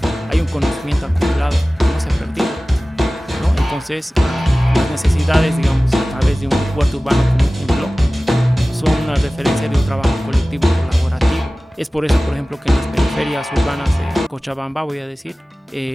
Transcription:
0.02 upright bass A2, snare, closed hi-hat
0.32 upright bass E2, kick, closed hi-hat
0.47 closed hi-hat
0.62 kick, snare, closed hi-hat
0.91 upright bass F#2, kick, closed hi-hat
1.07 upright bass E2
1.21 upright bass C#2, snare, closed hi-hat
1.51 upright bass D#2, closed hi-hat
1.80 upright bass D2, kick, snare, closed hi-hat
2.10 upright bass D2, kick, closed hi-hat
2.39 snare, closed hi-hat
2.55 muted upright bass stroke
2.68 upright bass D2, kick, closed hi-hat
2.98 kick, snare, closed hi-hat
3.28 upright bass F#2, snare, closed hi-hat
3.42 upright bass D2, closed hi-hat
3.57 kick, crash
4.16 upright bass E2, kick, snare, crash
4.46 upright bass B1, kick, closed hi-hat
4.75 upright bass F#2, snare, closed hi-hat
5.04 upright bass E2, kick, closed hi-hat
5.19 closed hi-hat
5.33 upright bass E3, kick, snare, closed hi-hat
5.63 upright bass B1, kick, snare, closed hi-hat
5.92 upright bass G#1, snare, closed hi-hat
6.21 upright bass G1, kick, closed hi-hat
6.51 upright bass G1, snare, closed hi-hat
6.80 upright bass D2, kick, closed hi-hat
7.09 upright bass B1, snare, closed hi-hat
7.39 upright bass G1, kick, closed hi-hat
7.54 closed hi-hat
7.68 upright bass G2, kick, snare, closed hi-hat
7.98 upright bass D2, kick, closed hi-hat
8.13 closed hi-hat
8.27 upright bass B1, snare, closed hi-hat
8.57 upright bass A#1, closed hi-hat
8.86 upright bass A1, kick, snare, closed hi-hat
9.16 upright bass E2, kick, closed hi-hat
9.45 upright bass A2, snare, closed hi-hat
9.74 upright bass G2, kick, closed hi-hat
10.04 upright bass A2, kick, snare, closed hi-hat
10.33 upright bass E2, kick, closed hi-hat
10.61 upright bass E2, snare, closed hi-hat
10.91 upright bass D#2, closed hi-hat
11.21 upright bass D2, kick, snare, crash
12.09 upright bass D2, kick, snare
12.68 upright bass D2, kick, snare
12.97 upright bass D2, kick, snare, crash
13.56 upright bass E2, kick, snare, crash
13.86 upright bass E2, kick, closed hi-hat
14.15 upright bass E3, snare, closed hi-hat

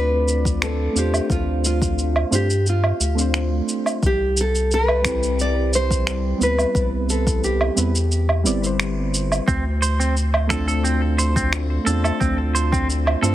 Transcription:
Already playing: analog synth bass D2, synth keys A3 C4 D4 F4 D5, nylon-string guitar B4
0.28 shaker
0.45 kick, shaker
0.62 nylon-string guitar A4, finger snap, shaker
0.93 analog synth bass E2, synth keys A3 C4 D4, shaker
0.97 synth keys F4 C5, nylon-string guitar G4
1.14 low woodblock, shaker
1.30 analog synth bass D2, nylon-string guitar F4, kick, shaker
1.65 nylon-string guitar F4, shaker
1.82 kick, shaker
1.98 shaker
2.16 low woodblock
2.31 analog synth bass G2, synth keys A3 C4 D4 F4 C5, shaker
2.35 nylon-string guitar G4
2.50 shaker
2.66 nylon-string guitar F4, shaker
2.84 low woodblock
3.00 analog synth bass D2, shaker
3.15 synth keys A3 C4 D4, shaker
3.19 synth keys F4 C5
3.34 finger snap, shaker
3.69 shaker
3.86 low woodblock, shaker
4.03 analog synth bass C2, nylon-string guitar G4, kick, shaker
4.37 nylon-string guitar A4, shaker
4.55 shaker
4.71 nylon-string guitar B4, shaker
4.88 low woodblock
5.02 synth keys G3 C4, finger snap, kick, shaker
5.06 synth keys E4 G4
5.23 shaker
5.39 nylon-string guitar D5, shaker
5.73 nylon-string guitar C5, shaker
5.91 kick, shaker
6.07 finger snap, shaker
6.38 analog synth bass D2, synth keys G3 B3 C4, shaker
6.42 synth keys E4 B4, nylon-string guitar B4
6.58 low woodblock, shaker
6.75 analog synth bass C2, kick, shaker
7.09 nylon-string guitar A4, shaker
7.27 kick, shaker
7.44 nylon-string guitar G4, shaker
7.61 low woodblock
7.76 analog synth bass E2, synth keys G3 B3 C4 E4 B4, shaker
7.95 shaker
8.11 shaker
8.29 low woodblock
8.43 analog synth bass G1, synth keys G3 B3 C4 E4 D5, shaker
8.60 synth keys G3 C4 B4, shaker
8.65 synth keys E4 C5
8.80 finger snap, shaker
9.14 shaker
9.32 low woodblock, shaker
9.48 analog synth bass D2, clean electric guitar C4, kick, shaker
9.82 clean electric guitar C5, shaker
10.00 clean electric guitar C4, shaker
10.17 shaker
10.34 low woodblock
10.47 synth keys A3 C4 D4, clean electric guitar A4, finger snap, kick, shaker
10.52 synth keys F4 C5
10.68 clean electric guitar A4, shaker
10.84 clean electric guitar C4, shaker
11.18 clean electric guitar C5, shaker
11.36 clean electric guitar C4, kick, shaker
11.53 finger snap, shaker
11.84 analog synth bass E2, synth keys A3 C4 D4, clean electric guitar A4, shaker
11.89 synth keys F4 C5
12.04 clean electric guitar A4, low woodblock, shaker
12.20 analog synth bass D2, clean electric guitar C4, kick, shaker
12.55 clean electric guitar C5, shaker
12.72 clean electric guitar C4, kick, shaker
12.90 shaker
13.07 low woodblock
13.22 analog synth bass G2, synth keys A3 C4 D4 F4 C5, clean electric guitar A4, shaker

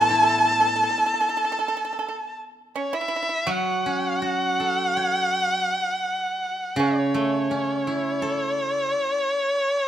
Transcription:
Already playing: guzheng A2 E3 A3 B3, erhu A5, dizi A5
0.01 pipa A4
0.09 guzheng E4, pipa A4
0.23 pipa A4
0.29 pipa A4
0.38 pipa A4
0.45 pipa A4
0.52 pipa A4
0.60 pipa A4
0.68 pipa A4
0.76 pipa A4
0.83 pipa A4
0.91 pipa A4
0.98 pipa A4
1.06 pipa A4
1.14 pipa A4
1.21 pipa A4
1.29 pipa A4
1.37 pipa A4
1.44 pipa A4
1.52 pipa A4
1.59 pipa A4
1.68 pipa A4
1.77 pipa A4
1.85 pipa A4
1.93 pipa A4
1.99 pipa A4
2.08 pipa A4
2.76 pipa C#4, erhu C#5
2.93 pipa E4, erhu E5
3.01 pipa E4
3.08 pipa E4
3.16 pipa E4
3.22 pipa E4
3.29 pipa E4
3.47 guzheng F#3, pipa F#4
3.51 erhu F#5
3.86 guzheng C#4
4.22 guzheng F#4
4.60 guzheng A4
4.97 guzheng C#5
6.76 guzheng C#3, pipa C#4
6.82 erhu C#5
7.14 guzheng A3
7.51 guzheng C#4
7.87 guzheng E4
8.22 guzheng A4
9.33 pipa C4

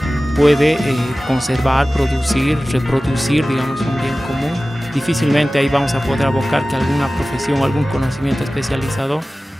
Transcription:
Already playing: harmonica D#5
0.03 fingered electric bass C#2, tine electric piano A#3 C#4 D#4 F#4, kick, closed hi-hat
0.23 muted clean electric guitar stroke
0.41 clean electric guitar F#3 C#4 F4 A#4, harmonica F5, closed hi-hat
0.60 muted clean electric guitar stroke, muted fingered electric bass stroke
0.79 fingered electric bass A#1, snare, closed hi-hat
0.95 clean electric guitar F4 A#4, harmonica D#5
0.99 clean electric guitar F#3 C#4
1.16 clean electric guitar F#3 C#4 F4 A#4, harmonica F#5, kick, closed hi-hat
1.36 muted clean electric guitar stroke, snare
1.54 fingered electric bass C#2, harmonica F5, muted clean electric guitar stroke, closed hi-hat
1.74 muted clean electric guitar stroke, snare
1.91 muted clean electric guitar stroke, closed hi-hat
2.28 clean electric guitar F#3 C#4 F4 A#4, harmonica D#5, snare, closed hi-hat
2.48 fingered electric bass B1, muted clean electric guitar stroke
2.66 tine electric piano A#3 C#4 F4 F#4, muted clean electric guitar stroke, kick, closed hi-hat
2.86 clean electric guitar C#4 F4 A#4
3.04 fingered electric bass A#1, clean electric guitar G#3 C#4 F4 C5, tine electric piano A#3 C#4 F4 G#4, harmonica C#5, kick, closed hi-hat
3.24 muted clean electric guitar stroke
3.42 clean electric guitar G#3 C#4 F4 C5, harmonica D#5, closed hi-hat
3.62 muted clean electric guitar stroke
3.80 fingered electric bass A#1, harmonica F5, snare, closed hi-hat
3.99 clean electric guitar G#3 C#4 F4 C5
4.17 clean electric guitar G#3 C#4 F4 C5, harmonica F5, kick, closed hi-hat
4.37 muted clean electric guitar stroke
4.55 fingered electric bass A#1, muted clean electric guitar stroke, closed hi-hat
4.75 muted clean electric guitar stroke
4.92 harmonica C#5, muted clean electric guitar stroke, closed hi-hat
5.12 fingered electric bass A#2
5.30 clean electric guitar G#3 C#4 F4 C5, snare, closed hi-hat
5.49 muted clean electric guitar stroke
5.67 harmonica F5, muted clean electric guitar stroke, kick, closed hi-hat
5.87 fingered electric bass A#1, clean electric guitar C#4 F4 C5
6.04 fingered electric bass G#1, tine electric piano A#3 C#4 F4 G#4, kick, closed hi-hat
6.08 harmonica A#5
6.25 muted clean electric guitar stroke
6.42 clean electric guitar G#3 C#4 F4 C5, closed hi-hat
6.62 muted clean electric guitar stroke, muted fingered electric bass stroke
6.80 fingered electric bass F2, snare, closed hi-hat
7.00 clean electric guitar G#3 C#4 F4 C5
7.18 clean electric guitar G#3 C#4 F4 C5, electric slide guitar F4, kick, closed hi-hat
7.38 electric slide guitar G#4, muted clean electric guitar stroke
7.56 fingered electric bass G#1, electric slide guitar A#4, muted clean electric guitar stroke, closed hi-hat
7.75 electric slide guitar C#5, muted clean electric guitar stroke
7.93 fingered electric bass C2, muted clean electric guitar stroke, closed hi-hat
8.31 fingered electric bass A#1, clean electric guitar G#3 C#4 F4 C5, snare, closed hi-hat
8.51 muted clean electric guitar stroke
8.68 fingered electric bass G#1, electric slide guitar A#4, muted clean electric guitar stroke, kick, closed hi-hat
8.88 clean electric guitar C#4 F4 C5

